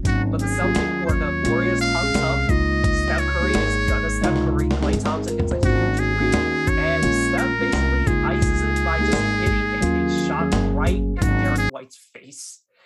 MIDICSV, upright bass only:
0, 0, Header, 1, 2, 480
1, 0, Start_track
1, 0, Key_signature, -5, "major"
1, 0, Tempo, 697674
1, 35, Time_signature, 4, 2, 24, 8
1, 8047, End_track
2, 0, Start_track
2, 0, Title_t, "Upright bass"
2, 0, Program_c, 0, 32
2, 36, Note_on_c, 0, 32, 88
2, 492, Note_off_c, 0, 32, 0
2, 520, Note_on_c, 0, 39, 85
2, 974, Note_off_c, 0, 39, 0
2, 999, Note_on_c, 0, 34, 93
2, 1453, Note_off_c, 0, 34, 0
2, 1477, Note_on_c, 0, 36, 85
2, 1704, Note_off_c, 0, 36, 0
2, 1714, Note_on_c, 0, 37, 87
2, 2407, Note_off_c, 0, 37, 0
2, 2437, Note_on_c, 0, 32, 72
2, 2892, Note_off_c, 0, 32, 0
2, 2917, Note_on_c, 0, 37, 88
2, 3372, Note_off_c, 0, 37, 0
2, 3395, Note_on_c, 0, 31, 93
2, 3851, Note_off_c, 0, 31, 0
2, 3875, Note_on_c, 0, 32, 92
2, 4331, Note_off_c, 0, 32, 0
2, 4357, Note_on_c, 0, 39, 81
2, 4812, Note_off_c, 0, 39, 0
2, 4840, Note_on_c, 0, 34, 86
2, 5294, Note_off_c, 0, 34, 0
2, 5319, Note_on_c, 0, 36, 88
2, 5545, Note_off_c, 0, 36, 0
2, 5554, Note_on_c, 0, 37, 82
2, 6247, Note_off_c, 0, 37, 0
2, 6283, Note_on_c, 0, 32, 77
2, 6735, Note_off_c, 0, 32, 0
2, 6760, Note_on_c, 0, 39, 93
2, 7214, Note_off_c, 0, 39, 0
2, 7242, Note_on_c, 0, 31, 90
2, 7695, Note_off_c, 0, 31, 0
2, 7719, Note_on_c, 0, 32, 91
2, 8047, Note_off_c, 0, 32, 0
2, 8047, End_track
0, 0, End_of_file